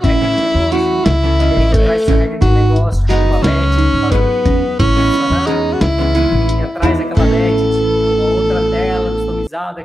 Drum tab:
CC |-------|-------|-------|x------|
HH |xxxxxxx|xxxxxxx|xxxxxxx|-------|
SD |-o-o---|--oo---|-o-o---|-------|
BD |o----oo|o----oo|o------|o------|